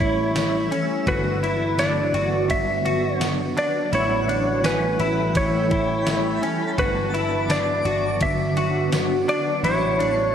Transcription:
Already playing: A1 E3 A3 E4 C#5
0.00 G3 C#4 E4 E5, kick, ride
0.34 E3 G3 C#4 E4, snare, ride, tambourine
0.70 G3 C#4 E4, ride
1.06 G1 G2 D3 F#3 B3 D4 F#4 B4, kick, ride
1.41 B3 D4 E4, ride
1.77 D3 F#3 B3 D4 D5, snare, ride, tambourine
2.13 G1 B3 D4 F#4, ride
2.17 F#3
2.48 G1 G2 D3 F#3 B3 D4 E5, kick, ride
2.84 F#3 B3 D4 F#4, ride
3.20 D3 F#3 B3 D4, snare, ride, tambourine
3.55 F#3 B3 D4 D5 F#5, ride
3.91 A1 A2 E3 G3 A3 C#4 E4 C#5, ride
4.27 G3 C#4 D4 E4, ride
4.63 E3 G3 C#4 E4 B4, snare, ride, tambourine
4.98 A1 G3 C#4 E4 G5, ride
5.23 B5
5.34 A1 A2 E3 G3 C#4 E4 C#5, kick, ride
5.70 G3 C#4 E4, kick, ride
6.05 E3 G3 C#4 E4 A5, snare, ride, tambourine
6.41 G3 C#4 E4, ride
6.77 G1 G2 D3 F#3 B3 D4 F#4 B4, kick, ride
7.12 F#3 B3 D4 E4 D6, ride
7.48 D3 F#3 B3 D4 D5, snare, ride, tambourine
7.84 G1 F#3 B3 D4 F#4, ride
8.20 G1 G2 D3 F#3 B3 D4 E5, kick, ride
8.56 F#3 B3 D4 F#4, ride
8.91 D3 F#3 B3 D4, snare, ride, tambourine
9.27 F#3 B3 D4 D5 C#6, ride
9.63 A1 A2 E3 G3 A3 C#4 E4 C#5, ride
9.99 G3 C#4 D4 E4, ride

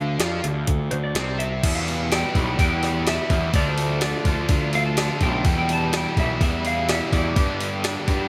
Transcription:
Already playing: D2 D3 D4 F5
0.19 F2 F3 F4, snare, closed hi-hat
0.44 D2 D3, closed hi-hat
0.67 D2 D3, kick, closed hi-hat
0.91 D2 D3 C5, closed hi-hat
1.04 D5
1.15 C2 C3 C4, snare, closed hi-hat
1.39 E5, closed hi-hat
1.63 E2 B2 E3 G3 B3 E4 G4 B4 G5 B5, kick, open hi-hat, crash
1.75 F5
1.88 open hi-hat
2.10 E3 G3 B3 E4 G5, snare, open hi-hat
2.35 B1 E3 G3 B3 E4, kick, open hi-hat
2.58 E2 E3 G3 B3 E4 G5, kick, open hi-hat
2.83 snare, open hi-hat
3.07 E2 B2 E3 G3 B3 E4 E5, snare, open hi-hat
3.30 E2 E3 G3 B3 E4, kick, open hi-hat
3.53 D2 D3 A3 D4 F4 A4 D5 A5, kick, open hi-hat
3.68 C5
3.78 open hi-hat
4.00 D3 A3 D4 F4 D5, snare, open hi-hat
4.25 D2 A3 D4 F4, kick, open hi-hat
4.48 D2 D3 A3 D4 F4, kick, open hi-hat
4.73 F5, open hi-hat
4.86 A5
4.97 D3 A3 D4 F4, snare, open hi-hat
5.21 B1 A3 D4 F4 G5, kick, open hi-hat
5.44 E2 B2 E3 G3 B3 E4 G4 B4 E5 B5, kick, open hi-hat
5.58 G5
5.69 A5, open hi-hat
5.93 E3 G3 B3 E4, snare, open hi-hat
5.97 G5
6.17 B1 E3 G3 B3 E4 E5, kick, open hi-hat
6.41 E2 E3 G3 B3 E4 E5, kick, open hi-hat
6.65 F5, open hi-hat
6.89 E2 B2 E3 G3 B3 E4 E5, snare, open hi-hat
7.12 E2 E3 G3 B3 E4 D5, kick, open hi-hat
7.36 G2 D3 G3 B3 D4 G4 D5, kick, open hi-hat
7.61 open hi-hat
7.84 G3 B3 D4 G4, snare, open hi-hat
8.07 G2 G3 B3 D4 G4, kick, open hi-hat

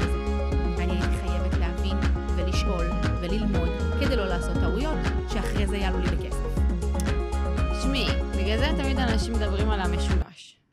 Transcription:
Already playing: G#4 C#5 F5 C#6
0.01 C#2 C#4, kick, clap, closed hi-hat
0.13 G#3 C#4 F4 G#4, closed hi-hat
0.27 C#2 G#4, open hi-hat
0.39 C#2 C#5, closed hi-hat
0.51 G#1 G#3 C#4 F4 G#4 D#6, kick, closed hi-hat
0.64 F4, closed hi-hat, high tom
0.77 C#2 F4 G#4, open hi-hat
0.89 C#2 G#3 C#4 F4 G#4 C#5, closed hi-hat, high tom
1.02 B1 C#4, kick, clap, closed hi-hat
1.15 F4, kick, closed hi-hat
1.27 C#2 G#3 C#4 F4 G#4, open hi-hat
1.40 C#2 C#5, closed hi-hat
1.53 C#2 C#4, kick, clap, closed hi-hat
1.65 G#3 C#4 F4 G#4, closed hi-hat
1.78 C#2 G#4, open hi-hat
1.90 C#2 G#3 C#4 F4 G#4 C#5, closed hi-hat
2.03 C#2 C#4, kick, clap, open hi-hat
2.15 G#3 C#4 F4 G#4, kick, closed hi-hat
2.28 C#2 G#4, open hi-hat
2.41 C#2 C#5, closed hi-hat
2.53 G#1 G#3 B3 D#4 G#4 D#5 G#5, kick, closed hi-hat
2.66 G#4, closed hi-hat, high tom
2.79 G#1 B4 D#5, open hi-hat
2.91 G#1 G#3 B3 D#4 G#4 D#5, closed hi-hat, high tom
3.04 G#2 D#4, kick, clap, closed hi-hat
3.16 G#4, closed hi-hat
3.29 G#1 G#3 B3 D#4 G#4 B4, open hi-hat
3.42 G#1 D#5, closed hi-hat, high tom
3.54 D#2 D#4 B4, kick, clap, closed hi-hat
3.66 G#3 B3 D#4 G#4, closed hi-hat
3.79 D#2 A#4 B4, open hi-hat, high tom
3.92 D#2 G#3 B3 D#4 G#4 D#5, closed hi-hat
4.05 G#1 D#4, kick, clap, closed hi-hat
4.17 G#3 B3 D#4 G#4, closed hi-hat
4.30 G#1 B4, open hi-hat
4.42 G#1 D#5, closed hi-hat
4.55 F#2 A#3 C#4 F#4 G#4 A#4 C#5 F#5 A#5, kick, closed hi-hat
4.68 F#4, closed hi-hat, high tom
4.80 F#1 F#4 G#4, open hi-hat
4.93 F#1 A#3 C#4 F#4 G#4 A#4, closed hi-hat, high tom
5.05 C#2 C#4, kick, clap, closed hi-hat
5.18 F#4, kick, closed hi-hat
5.30 F#1 A#3 C#4 F#4 G#4, open hi-hat
5.43 F#1 A#4, closed hi-hat
5.56 F#1 C#4, kick, clap, closed hi-hat
5.68 A#3 C#4 F#4 G#4, closed hi-hat
5.81 A#1 G#4, open hi-hat
5.93 A#1 A#3 C#4 F#4 G#4 A#4, closed hi-hat
6.06 F#1 C#4, kick, clap, open hi-hat
6.19 F#4, kick, closed hi-hat
6.31 F#1 A#3 C#4 F#4 G#4 C#5, open hi-hat
6.44 F#1 A#4, closed hi-hat
6.56 C#2 G#3 C#4 F4 G#4 F5 C#6, kick, closed hi-hat, cabasa
6.69 F4, closed hi-hat, high tom, cabasa
6.82 C#2 G#4, open hi-hat, cabasa
6.94 C#2 G#3 C#4 F4 G#4 C#5, closed hi-hat, high tom, cabasa
7.07 G#1 C#4 G#4, kick, clap, closed hi-hat, cabasa
7.20 F4, closed hi-hat, cabasa
7.32 C#2 G#3 C#4 F4 G#4, open hi-hat, cabasa
7.45 C#2 C#5, closed hi-hat, high tom, cabasa
7.58 G#1 C#4 D#5, kick, clap, closed hi-hat, cabasa
7.70 G#3 C#4 F4 G#4, closed hi-hat, cabasa
7.83 G#1 G#4, open hi-hat, high tom, cabasa
7.95 G#1 G#3 C#4 F4 G#4 C#5, closed hi-hat, cabasa
8.08 C#2 C#4 C#5, kick, clap, closed hi-hat, cabasa
8.20 G#3 C#4 F4 G#4, closed hi-hat, cabasa
8.33 C#2 G#4 C#5, open hi-hat, cabasa
8.46 C#2 C#5, closed hi-hat, cabasa
8.58 G#1 G#3 C#4 F4 G#4, kick, closed hi-hat, cabasa
8.71 F4, closed hi-hat, high tom, cabasa
8.84 C#2 G#4, open hi-hat, cabasa
8.96 C#2 G#3 C#4 F4 G#4 C#5, closed hi-hat, high tom, cabasa
9.09 B1 C#4, kick, clap, closed hi-hat, cabasa
9.21 F4, kick, closed hi-hat, cabasa
9.34 C#2 G#3 C#4 F4 G#4, open hi-hat, cabasa
9.47 C#2 C#5, closed hi-hat, cabasa
9.59 C#2 C#4, kick, clap, closed hi-hat, cabasa
9.72 G#3 C#4 F4 G#4, closed hi-hat, cabasa
9.84 C#2 G#4, open hi-hat, cabasa
9.97 C#2 G#3 C#4 F4 G#4 C#5, closed hi-hat, cabasa
10.10 C#2 C#4, kick, clap, open hi-hat, cabasa

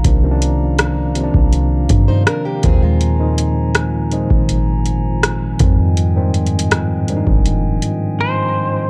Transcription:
Already playing: F4 F5 A#5
0.04 C2 C3 D#3 F3 A#3 D4 D5, kick, closed hi-hat
0.23 C3 D#3 F3 A#3 C#4
0.31 D4
0.42 closed hi-hat
0.79 cross-stick, closed hi-hat
1.15 C3 D#3 F3 A#3 C4, closed hi-hat
1.23 D4
1.34 C2, kick
1.53 closed hi-hat
1.89 G2, kick, closed hi-hat
2.08 D#4 C5
2.27 D4 A#4, cross-stick, closed hi-hat
2.45 A#3 G4
2.63 D#2 A#2 D#3 F3 G#3 C4 F4 G#4 C5 G#5, kick, closed hi-hat
2.82 G#3 F4
3.01 closed hi-hat
3.19 A#2 D#3 F3 G#3 D#4
3.38 closed hi-hat
3.75 cross-stick, closed hi-hat
4.12 A#2 D#3 F3 G#3 D#4, closed hi-hat
4.30 G#1, kick
4.49 closed hi-hat
4.86 closed hi-hat
5.23 cross-stick, closed hi-hat
5.59 F2 G#2 D#3 F3 G3 C4 D#5 G5, kick, closed hi-hat
5.97 closed hi-hat
6.16 G2 D#3 F3 G3 C4
6.22 G#2
6.34 closed hi-hat
6.47 closed hi-hat
6.59 closed hi-hat
6.71 cross-stick, closed hi-hat
7.08 G#2 D#3 F3 G3 D4, closed hi-hat
7.17 D#4
7.27 F1, kick
7.46 closed hi-hat
7.82 closed hi-hat
8.21 C5

